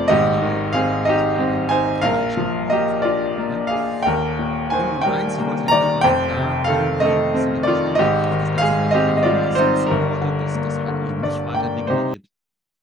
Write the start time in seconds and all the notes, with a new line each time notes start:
Already playing: F1 F2 C3 A3 C4 D#4 F4 C5 D5
0.08 G#1 G#2 G4 D#5
0.42 D#3
0.73 C4 G#4 F5
1.05 D#4 D#5
1.09 G4
1.38 C4
1.69 D#4 C5 G#5
2.01 A#1 A#2 A#4 F5
2.37 F3
2.70 A#3 G4 D#5
3.02 D4 F4 D5
3.38 A#3
3.67 G#4 F5
3.73 D4
4.03 D#1 A#4 G5
4.07 D#2
4.39 A#2
4.70 D#3 C5 G#5
5.01 A#4 G5
5.06 G3
5.40 A#3
5.68 D5 A#5
5.73 D#3
6.01 F1 F2 C5 G5
6.37 C3
6.64 A4 F5
6.69 D#3
7.00 A3 D#5
7.05 A4
7.34 C4
7.63 D#3 D5
7.68 F4
7.95 G#1 G#2 G4 D#5
8.31 D#3
8.58 G#4 F5
8.62 G#3
8.91 C4 G4 D#5
9.17 D#5
9.23 F4 D5
9.27 G3
9.55 C4 D#4 C5
9.86 D4 A#4
9.90 G1 G2
10.22 D3
10.54 A#3
10.88 D3
11.22 G2 D5
11.55 A#3 G5
11.87 C3 D#4 G4 C5